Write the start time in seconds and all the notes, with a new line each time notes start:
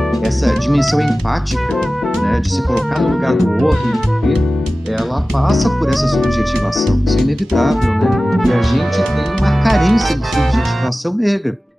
Already playing: D2 F#3 B3 E4 A4 D5
0.12 snare
0.25 C2, hi-hat pedal, ride
0.36 snare
0.46 C5, snare
0.56 B1 D5, ride
0.78 E5
0.88 A1 F#5, hi-hat pedal, ride
0.99 snare
1.08 snare, ride
1.19 G1, ride
1.51 B1 B4, hi-hat pedal, ride
1.70 F#3 B3 E4 A4 C5, muted upright bass stroke, ride
1.82 D2 B4, ride
2.02 F#3 B3 E4 A4, muted upright bass stroke
2.13 E2 B4, snare, hi-hat pedal, ride
2.33 kick
2.45 F#2, ride
2.51 A#4
2.65 C5, muted upright bass stroke, kick
2.77 D2, hi-hat pedal, ride
2.82 A#4
2.96 F#3 A#3 C#4 E4 A4, ride
3.08 E2, mid tom
3.12 A#4
3.28 F#3 A#3 C#4 F#4
3.39 F#2, hi-hat pedal, mid tom
3.44 A#4
3.59 C5, floor tom
3.71 B2, kick, crash
3.76 B4
3.83 snare
3.93 A4, snare
4.03 A2 B4, hi-hat pedal, ride
4.23 E3 A3 D4 F#4, kick
4.35 D2, ride
4.66 E2, hi-hat pedal, ride
4.86 ride
4.98 D#2, snare, ride
5.09 B1
5.18 A1, kick
5.30 C#2, hi-hat pedal, ride
5.49 F#3 A3 C#4 D#4, ride
5.61 B1, ride
5.65 B4
5.84 C#5
5.92 F#1, hi-hat pedal, ride
5.97 D#5
6.12 E3 A3 D4 F#4 D5
6.23 E1, ride
6.55 A1, hi-hat pedal, ride
6.74 E3 A3 D4 F#4, muted upright bass stroke
6.86 G1, ride
7.06 E3 A3 D4 F#4
7.18 D2, hi-hat pedal, ride
7.38 muted upright bass stroke, ride
7.49 E2 G3 A#3 C#4 E4, ride
7.55 A#4
7.61 C#2
7.70 A1 A4, snare
7.81 F#2, floor tom, hi-hat pedal
8.01 G3 A#3 C#4 G4, floor tom
8.12 G2, floor tom
8.18 A#4
8.32 mid tom
8.38 A4
8.44 A#2 E3 G3 A#3 C#4 E4 G4 C#5, snare, hi-hat pedal
8.64 kick, crash
8.75 F#2 A3 B3 D4
8.79 F#4 A4 D5
8.94 ride
9.06 D2, hi-hat pedal, ride
9.26 muted upright bass stroke, ride
9.38 C#2 A3 B3 D4 F#4 A4 D5, ride
9.42 B3
9.69 B1 A3 B3 E4 F#4 F#5, hi-hat pedal, ride
9.73 A4 B4
9.89 ride
10.00 A1 C4 D#4 G4 A4 C5 G5, ride
10.21 C3 D#3 A3 G4 C5 D#5 A5
10.32 C2 C4 D#4 G4 A4 C5 G5, hi-hat pedal, ride
10.51 C3 F#3 A#3 F#4 C5 F5 A#5, snare
10.64 A#1, ride